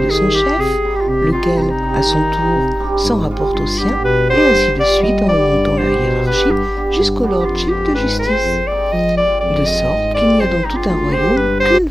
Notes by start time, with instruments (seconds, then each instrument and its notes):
Already playing: tuba C3, hammered dulcimer G3, clarinet C5
0.10 tuba D#3, clarinet G#4
0.34 hammered dulcimer G3 C4 F4, clarinet G4
0.58 tuba C3, clarinet G#4
0.84 hammered dulcimer G3 C4 D#4
0.95 clarinet G4
1.01 clarinet F4
1.07 tuba C3, clarinet G4
1.32 hammered dulcimer G3 C4 D#4, clarinet F4
1.57 tuba C3, clarinet D#4
1.62 clarinet F4
1.70 clarinet D#4
1.83 hammered dulcimer G3 C4 D#4
2.06 tuba D#3
2.32 hammered dulcimer G3 C4 D#4
2.55 tuba C3
2.80 hammered dulcimer G3 C4 D4
3.04 tuba G#2
3.31 hammered dulcimer G3 C4 F4
3.53 tuba G2, clarinet F4
3.79 hammered dulcimer G3 B3 D4, clarinet G4
4.02 tuba B2, clarinet B4
4.29 hammered dulcimer G3 B3 D4, clarinet C5
4.51 tuba G2
4.79 hammered dulcimer G3 B3 F4, clarinet D5
5.00 tuba G3, clarinet D#5
5.27 hammered dulcimer G3 B3 D4, clarinet D5
5.51 tuba G2
5.77 hammered dulcimer G3 B3 D4, clarinet C5
6.00 tuba B2
6.26 hammered dulcimer G3 B3 D4, clarinet B4
6.49 tuba G2, clarinet G4
6.76 hammered dulcimer G3 B3 D4
6.99 tuba G2
7.23 hammered dulcimer G3 B3 D4
7.40 clarinet G4
7.45 tuba F2, clarinet F4
7.69 hammered dulcimer G#3 C4 F4, clarinet G4
7.95 tuba G#2, clarinet B4
8.19 hammered dulcimer G#3 C4 F4, clarinet C5
8.44 tuba F2
8.67 hammered dulcimer G#3 C4, clarinet D5
8.72 hammered dulcimer D#4
8.92 tuba F3, clarinet D#5
9.17 hammered dulcimer G#3 C4 F4, clarinet D5
9.40 tuba F2, clarinet D5
9.66 hammered dulcimer G#3 C4 F4, clarinet D#5
9.91 tuba G#2
10.14 hammered dulcimer G#3 C4 F4, clarinet D5
10.40 tuba F2, clarinet C5
10.65 hammered dulcimer G#3 C4 D4, clarinet D#4
10.76 clarinet F4
10.88 tuba D2, clarinet F4
11.13 hammered dulcimer G#3 C4 G4, clarinet C5
11.36 tuba G2, clarinet B4
11.60 hammered dulcimer B3 D4 G4, clarinet C5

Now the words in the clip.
de son chef, lequel, à son tour, s'en rapporte au sien, et ainsi de suite en remontant la hiérarchie jusqu'au Lord Chief de justice. De sorte qu'il n'y a dans tout un royaume qu'une